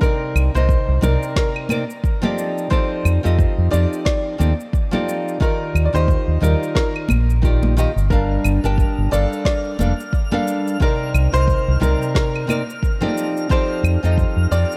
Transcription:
0.01 nylon-string guitar C3 C4 D#4 A#4 D5, grand piano A#4, kick, shaker
0.35 fingered electric bass C2, claves, shaker
0.55 fingered electric bass C2, nylon-string guitar C3 C4 D#4 A#4 D#5, grand piano C5, shaker
0.69 kick, shaker
0.88 fingered electric bass C2
1.01 fingered electric bass C2, nylon-string guitar C3 C4 D#4 A#4 D5, grand piano A#4, low conga, shaker
1.23 shaker
1.36 grand piano A#4, kick, snare, shaker
1.56 claves
1.69 nylon-string guitar C3 C4 D#4 A#4 D5, high conga, claves, shaker
1.90 shaker
2.04 kick, shaker
2.22 nylon-string guitar F3 C4 D#4 G4 A4 D5, high conga, low conga
2.38 shaker
2.58 shaker
2.70 nylon-string guitar F3 C4 D#4 G4 A4 D5, grand piano C5, kick, shaker
3.05 fingered electric bass F2, claves, shaker
3.23 fingered electric bass F2, nylon-string guitar F3 C4 D#4 G4 A4 D#5, shaker
3.39 kick, shaker
3.58 fingered electric bass F2
3.71 fingered electric bass F2, nylon-string guitar F3 C4 D#4 G4 A4 D5, grand piano D5, shaker
3.93 shaker
4.05 grand piano D5, kick, snare, shaker
4.38 fingered electric bass D#2, nylon-string guitar F3 C4 D#4 G4 A4 D5, high conga, shaker
4.60 shaker
4.73 kick, shaker
4.91 nylon-string guitar F3 C4 D#4 G4 A4 D5, high conga, low conga
5.09 shaker
5.28 shaker
5.40 nylon-string guitar D#3 D#4 F4 G4 D5, grand piano A#4, kick, shaker
5.75 fingered electric bass D#2, claves, shaker
5.85 grand piano D5
5.93 fingered electric bass D#2, nylon-string guitar D#3 D#4 F4 G4 D#5, grand piano C5, shaker
6.08 kick, shaker
6.28 fingered electric bass D#2
6.40 fingered electric bass D#2, nylon-string guitar D#3 D#4 F4 G4 D5, grand piano A#4, low conga, shaker
6.63 shaker
6.75 grand piano A#4, kick, snare, shaker
6.96 claves
7.09 fingered electric bass A#1, high conga, claves, shaker
7.30 shaker
7.42 nylon-string guitar D#3 D#4 F4 G4 D5, kick, shaker
7.63 high conga, low conga
7.77 nylon-string guitar D#3 D#4 F4 G4 D#5, shaker
7.96 fingered electric bass G1, shaker
8.10 nylon-string guitar G3 D4 A#4 F5 A5, grand piano A#4, synth texture F6, kick, shaker
8.44 fingered electric bass G1, claves, shaker
8.64 fingered electric bass G1, nylon-string guitar G3 D4 A#4 G5 A5, shaker
8.78 kick, shaker
8.98 fingered electric bass G1
9.11 fingered electric bass G1, nylon-string guitar G3 D4 A4 A#4 F5, grand piano D5, shaker
9.33 shaker
9.45 grand piano D5, kick, snare, shaker
9.79 fingered electric bass F1, nylon-string guitar G3 D4 A4 A#4 F5, high conga, shaker
10.00 shaker
10.13 kick, shaker
10.31 nylon-string guitar G3 D4 A4 A#4 F5, high conga, low conga
10.48 shaker
10.68 shaker
10.80 nylon-string guitar C3 C4 D#4 A#4 D5, grand piano A#4, kick, shaker
11.14 fingered electric bass C2, claves, shaker
11.32 fingered electric bass C2, nylon-string guitar C3 C4 D#4 A#4 D#5, grand piano C5, shaker
11.48 kick, shaker
11.68 fingered electric bass C2
11.80 fingered electric bass C2, nylon-string guitar C3 C4 D#4 A#4 D5, grand piano A#4, low conga, shaker
12.02 shaker
12.15 grand piano A#4, kick, snare, shaker
12.36 claves
12.47 nylon-string guitar C3 C4 D#4 A#4 D5, high conga, claves, shaker
12.70 shaker
12.83 kick, shaker
13.01 nylon-string guitar F3 C4 D#4 G4 A4 D5, high conga, low conga
13.18 shaker
13.37 shaker
13.49 nylon-string guitar F3 C4 D#4 G4 A4 D5, grand piano C5, kick, shaker
13.83 fingered electric bass F2, claves, shaker
14.03 fingered electric bass F2, nylon-string guitar F3 C4 D#4 G4 A4 D#5, shaker
14.18 kick, shaker
14.37 fingered electric bass F2
14.51 fingered electric bass F2, nylon-string guitar F3 C4 D#4 G4 A4 D5, grand piano D5, shaker
14.72 shaker

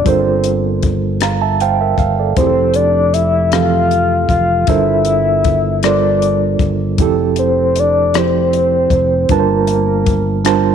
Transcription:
0.04 fingered electric bass G1, reed electric piano G3 D4 F4 A4 A#4 C5, soft synth lead C5, kick, closed hi-hat
0.44 closed hi-hat
0.83 kick, closed hi-hat
1.21 reed electric piano F5 A#5, cross-stick, closed hi-hat
1.42 reed electric piano E5 A5
1.60 reed electric piano C5 F5 G5, closed hi-hat
1.81 reed electric piano A#4 E5
1.98 fingered electric bass G1, reed electric piano F5, kick, closed hi-hat
2.19 reed electric piano A4 D5
2.37 fingered electric bass F1, reed electric piano F3 C4 E4 G4 G#4, soft synth lead C5, kick, closed hi-hat
2.46 reed electric piano A4
2.74 soft synth lead D5, closed hi-hat
3.13 soft synth lead E5, closed hi-hat
3.52 reed electric piano E3 F3 C4 G4 A4, soft synth lead F5, cross-stick, closed hi-hat
3.91 closed hi-hat
4.29 fingered electric bass F1, soft synth lead F5, kick, closed hi-hat
4.67 fingered electric bass G1, reed electric piano G3 D4 F4 A4 A#4 C5, soft synth lead E5, kick, closed hi-hat
5.05 closed hi-hat
5.44 kick, closed hi-hat
5.83 reed electric piano G3 D4 F4 A4 A#4 C5, soft synth lead D5, cross-stick, closed hi-hat
6.22 closed hi-hat
6.59 fingered electric bass G1, kick, closed hi-hat
6.98 fingered electric bass F1, reed electric piano F3 C4 E4 G4 A4, kick, closed hi-hat
7.36 soft synth lead C5, closed hi-hat
7.76 soft synth lead D5, closed hi-hat
8.14 reed electric piano F3 C4 E4 G4 C5, soft synth lead C5, cross-stick, closed hi-hat
8.53 closed hi-hat
8.90 fingered electric bass F1, kick, closed hi-hat
9.29 fingered electric bass G1, reed electric piano G3 D4 F4 A#4 A5, soft synth lead A#4, kick, closed hi-hat
9.33 reed electric piano B4
9.39 reed electric piano C5
9.67 closed hi-hat
10.07 kick, closed hi-hat
10.44 reed electric piano G3 D4 F4 A#4 C5 A5, cross-stick, closed hi-hat

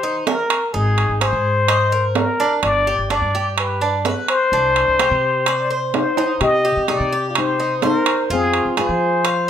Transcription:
Already playing: upright bass D#3, muted trumpet C5
0.03 cuban tres D#4
0.26 muted trumpet A#4, cuban tres A#4, high timbale, low timbale
0.50 high timbale
0.73 upright bass G#1, cuban tres D#4, muted trumpet G#4
0.98 high timbale
1.09 upright bass G#1
1.21 cuban tres G#4, muted trumpet C5, high timbale, low timbale
1.33 upright bass G#2
1.68 cuban tres D#5, high timbale
1.92 cuban tres A#4
2.15 muted trumpet A#4, high timbale, low timbale
2.40 cuban tres D4
2.63 upright bass G1, muted trumpet D5, high timbale
2.87 cuban tres G4
2.99 upright bass G1
3.10 cuban tres D4, muted trumpet D5, high timbale, low timbale
3.22 upright bass G2
3.35 cuban tres G4
3.58 muted trumpet B4, high timbale
3.81 cuban tres D4
4.05 cuban tres B4, high timbale, low timbale
4.28 muted trumpet C5, high timbale
4.52 upright bass C2, cuban tres D4
4.76 high timbale
4.88 upright bass C2
4.99 cuban tres G4, high timbale, low timbale
5.11 upright bass C3
5.46 cuban tres D5, high timbale
5.70 cuban tres C5
5.94 nylon-string guitar D#4, muted trumpet C5, high timbale, low timbale
6.17 cuban tres D#4, high timbale
6.41 upright bass C3, nylon-string guitar G4, muted trumpet D#5, high timbale
6.65 cuban tres G4
6.77 upright bass C3
6.88 cuban tres D#4, nylon-string guitar G4, muted trumpet D5, high timbale, low timbale
7.00 upright bass C3
7.12 cuban tres G4
7.29 nylon-string guitar F4, muted trumpet D5
7.35 nylon-string guitar D#4, muted trumpet C5, high timbale
7.60 cuban tres D#4
7.82 nylon-string guitar D#4, muted trumpet A#4, cuban tres C5, high timbale, low timbale
8.06 high timbale
8.30 upright bass F2, nylon-string guitar C4, cuban tres F4, muted trumpet G#4
8.54 high timbale
8.65 upright bass F2
8.77 nylon-string guitar F4, cuban tres G#4, muted trumpet C5, high timbale, low timbale
8.89 upright bass F3
9.25 cuban tres F5, high timbale

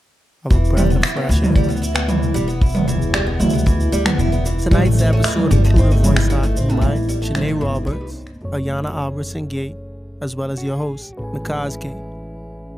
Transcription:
0.50 upright bass E1, steel-string acoustic guitar E3, kick, shaker
0.65 shaker
0.77 steel-string acoustic guitar G3, mid tom, shaker
0.90 steel-string acoustic guitar B3, shaker
1.03 steel-string acoustic guitar E4, finger snap, shaker
1.17 steel-string acoustic guitar B3
1.29 upright bass D2, steel-string acoustic guitar E3, shaker
1.44 mid tom, shaker
1.56 steel-string acoustic guitar G3, kick, shaker
1.64 shaker
1.69 steel-string acoustic guitar B3, shaker
1.77 shaker
1.82 steel-string acoustic guitar E4, shaker
1.95 steel-string acoustic guitar B3, finger snap, shaker
2.08 steel-string acoustic guitar E3, mid tom, shaker
2.23 shaker
2.34 upright bass E1, steel-string acoustic guitar G3, shaker
2.48 steel-string acoustic guitar B3, shaker
2.61 steel-string acoustic guitar E4, kick, shaker
2.66 shaker
2.69 shaker
2.72 steel-string acoustic guitar B3, mid tom, shaker
2.76 shaker
2.88 steel-string acoustic guitar E3, shaker
3.02 shaker
3.14 steel-string acoustic guitar G3, finger snap, shaker
3.27 steel-string acoustic guitar B3
3.40 upright bass D2, steel-string acoustic guitar E4, mid tom, shaker
3.50 steel-string acoustic guitar B3, shaker
3.54 shaker
3.58 shaker
3.66 steel-string acoustic guitar E3, kick, shaker
3.80 shaker
3.92 upright bass D2, steel-string acoustic guitar G3, shaker
4.06 steel-string acoustic guitar B3, finger snap, mid tom, shaker
4.18 upright bass E1, steel-string acoustic guitar E4, shaker
4.32 steel-string acoustic guitar B3, shaker
4.46 steel-string acoustic guitar E3, shaker
4.59 shaker
4.71 upright bass A1, steel-string acoustic guitar G3, kick, mid tom, shaker
4.85 steel-string acoustic guitar A3, shaker
4.98 steel-string acoustic guitar C4, shaker
5.13 steel-string acoustic guitar A3
5.24 steel-string acoustic guitar E3, finger snap, shaker
5.37 mid tom
5.51 upright bass G1, steel-string acoustic guitar G3, shaker
5.64 steel-string acoustic guitar A3, shaker
5.76 steel-string acoustic guitar C4, kick, shaker
5.91 steel-string acoustic guitar A3, shaker
6.03 steel-string acoustic guitar E3, mid tom, shaker
6.16 finger snap, shaker
6.30 steel-string acoustic guitar G3, shaker
6.43 steel-string acoustic guitar A3, shaker
6.56 upright bass A1, steel-string acoustic guitar C4, shaker
6.69 steel-string acoustic guitar A3, mid tom, shaker
6.81 steel-string acoustic guitar E3, kick, shaker
6.96 shaker
6.99 shaker
7.02 shaker
7.06 steel-string acoustic guitar G3, shaker
7.09 shaker
7.13 shaker
7.19 steel-string acoustic guitar A3, shaker
7.23 shaker
7.35 steel-string acoustic guitar C4, finger snap, mid tom, shaker
7.48 steel-string acoustic guitar A3
7.61 upright bass G1, steel-string acoustic guitar E3
7.75 shaker
7.87 upright bass C2, steel-string acoustic guitar G3, kick, shaker
8.01 steel-string acoustic guitar A3, mid tom
8.14 steel-string acoustic guitar C4, shaker
8.21 shaker
8.27 steel-string acoustic guitar C4, finger snap, shaker
8.34 shaker
8.41 steel-string acoustic guitar G4, shaker
8.54 shaker
8.66 steel-string acoustic guitar A3, kick, mid tom, shaker
8.80 steel-string acoustic guitar G4, shaker
8.87 shaker
8.93 shaker
9.00 shaker

